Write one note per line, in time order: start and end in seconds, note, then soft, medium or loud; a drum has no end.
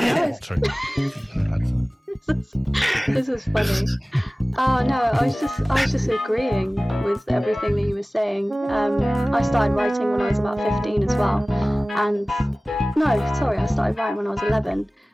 0.57 0.67 C#2 loud
0.83 muted fingered electric bass stroke soft
0.97 1.06 C#3 medium
1.23 muted fingered electric bass stroke soft
1.36 1.62 G#1 medium
1.62 1.82 B1 medium
2.15 muted fingered electric bass stroke soft
2.29 2.38 B1 medium
2.55 2.65 C2 medium
2.67 2.78 C#2 medium
2.94 muted fingered electric bass stroke soft
3.08 3.17 C#3 loud
3.34 muted fingered electric bass stroke soft
3.47 3.73 G#1 medium
3.73 3.93 B1 medium
4.26 muted fingered electric bass stroke soft
4.40 4.50 B1 medium
4.67 4.76 C2 medium
4.79 4.90 C#2 medium
4.79 5.01 B3 medium
4.79 5.01 F4 medium
4.79 5.01 G#4 medium
4.79 5.01 D#5 medium
5.05 muted clean electric guitar stroke soft
5.05 muted fingered electric bass stroke soft
5.20 5.30 C#3 loud
5.20 5.31 B3 soft
5.20 5.31 F4 medium
5.20 5.32 G#4 soft
5.20 5.33 F5 medium
5.32 5.56 B3 medium
5.32 5.57 F4 medium
5.32 5.57 G#4 medium
5.32 5.57 D#5 medium
5.46 muted fingered electric bass stroke soft
5.58 5.79 G#1 medium
5.58 muted clean electric guitar stroke soft
5.73 muted clean electric guitar stroke soft
5.84 6.05 B1 medium
5.84 muted clean electric guitar stroke soft
5.98 muted clean electric guitar stroke soft
6.10 6.32 B3 medium
6.10 6.25 F4 medium
6.10 6.24 G#4 medium
6.10 6.24 D#5 medium
6.25 muted clean electric guitar stroke soft
6.37 6.58 B3 medium
6.37 6.59 F4 medium
6.37 6.59 G#4 medium
6.37 6.59 D#5 medium
6.37 muted fingered electric bass stroke soft
6.51 6.61 B1 medium
6.63 muted clean electric guitar stroke soft
6.77 6.89 A#1 medium
6.77 6.89 B3 soft
6.77 6.90 F4 medium
6.77 6.90 G#4 medium
6.77 6.90 D#5 medium
6.89 7.00 B1 medium
6.89 7.11 E4 medium
6.89 7.11 A4 medium
6.89 7.12 C#5 medium
6.89 7.12 E5 medium
7.16 muted clean electric guitar stroke soft
7.16 muted fingered electric bass stroke soft
7.29 7.39 B2 loud
7.29 7.41 E4 soft
7.29 7.41 A4 medium
7.29 7.42 C#5 medium
7.29 7.43 F#5 medium
7.42 7.67 E4 medium
7.42 7.67 A4 medium
7.42 7.67 C#5 medium
7.42 7.67 E5 medium
7.57 muted fingered electric bass stroke soft
7.68 7.89 F#1 medium
7.68 muted clean electric guitar stroke soft
7.83 muted clean electric guitar stroke soft
8.50 9.03 C#4 medium
8.98 9.30 C#2 medium
8.98 9.28 B3 loud
8.98 9.21 D#4 medium
8.98 9.22 G#4 medium
8.98 9.22 B4 medium
8.98 9.22 F5 loud
9.27 9.80 C#4 loud
9.27 muted clean electric guitar stroke soft
9.39 9.49 B1 medium
9.39 9.53 D#4 soft
9.39 9.53 G#4 medium
9.39 9.53 B4 medium
9.39 9.54 F5 medium
9.51 9.72 C#2 medium
9.78 10.32 B3 loud
9.78 9.96 D#4 medium
9.78 9.92 G#4 medium
9.78 9.91 B4 medium
9.78 9.92 G#5 medium
9.92 muted clean electric guitar stroke soft
10.05 muted clean electric guitar stroke soft
10.18 10.30 D#4 medium
10.18 10.31 G#4 medium
10.18 10.31 B4 medium
10.18 10.31 F5 medium
10.18 muted fingered electric bass stroke soft
10.30 10.41 C#2 loud
10.30 10.82 G#3 medium
10.30 muted clean electric guitar stroke soft
10.45 muted clean electric guitar stroke soft
10.57 10.81 D#4 medium
10.57 10.82 G#4 medium
10.57 10.82 B4 medium
10.57 10.82 G#5 loud
10.57 muted fingered electric bass stroke soft
10.70 10.80 B1 medium
10.82 10.94 G#3 medium
10.82 muted clean electric guitar stroke soft
10.97 11.06 C#2 medium
10.97 muted clean electric guitar stroke soft
11.08 11.40 C#2 medium
11.08 11.35 B3 loud
11.08 11.31 D#4 medium
11.08 11.31 G#4 medium
11.08 11.31 B4 medium
11.08 11.31 F5 medium
11.34 11.47 G#3 medium
11.34 muted clean electric guitar stroke soft
11.48 11.61 B1 medium
11.48 12.23 G#3 medium
11.48 11.62 D#4 soft
11.48 11.62 G#4 medium
11.48 11.62 B4 medium
11.48 11.62 F5 medium
11.61 11.82 C#2 medium
11.61 muted clean electric guitar stroke soft
11.89 12.05 D#4 medium
11.89 12.02 G#4 medium
11.89 12.02 B4 medium
11.89 12.02 G#5 medium
12.03 muted clean electric guitar stroke soft
12.15 muted clean electric guitar stroke soft
12.28 12.40 D#4 medium
12.28 12.40 G#4 medium
12.28 12.41 B4 medium
12.28 12.40 F5 medium
12.28 muted fingered electric bass stroke soft
12.40 12.50 C#2 loud
12.40 muted clean electric guitar stroke soft
12.55 muted clean electric guitar stroke soft
12.66 12.87 D#4 medium
12.66 12.88 G#4 medium
12.66 12.88 B4 medium
12.66 12.88 G#5 loud
12.66 muted fingered electric bass stroke soft
12.80 12.89 B1 medium
12.93 muted clean electric guitar stroke soft
13.05 13.17 C2 medium
13.05 13.17 D#4 soft
13.05 13.18 G#4 medium
13.05 13.18 B4 medium
13.05 13.19 G#5 medium
13.17 13.48 C#2 medium
13.17 13.40 D#4 medium
13.17 13.40 G#4 medium
13.17 13.40 B4 medium
13.17 13.40 F5 medium
13.45 muted clean electric guitar stroke soft
13.58 13.67 B1 medium
13.58 13.70 D#4 medium
13.58 13.70 G#4 medium
13.58 13.70 B4 medium
13.58 13.70 F5 medium
13.70 13.90 C#2 medium
13.70 muted clean electric guitar stroke soft
13.97 14.14 D#4 medium
13.97 14.10 G#4 medium
13.97 14.10 B4 medium
13.97 14.11 G#5 medium
14.11 muted clean electric guitar stroke medium
14.23 muted clean electric guitar stroke soft
14.37 14.49 D#4 medium
14.37 14.49 G#4 medium
14.37 14.49 B4 medium
14.37 14.49 F5 medium
14.37 muted fingered electric bass stroke soft
14.49 14.60 C#2 medium
14.49 muted clean electric guitar stroke soft
14.63 muted clean electric guitar stroke medium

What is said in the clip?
True. this, is, this is funny. Oh no, I was just I was just agreeing with everything that you were saying. Um, I started writing when I was about fifteen as well, and no, sorry, I started writing when I was eleven,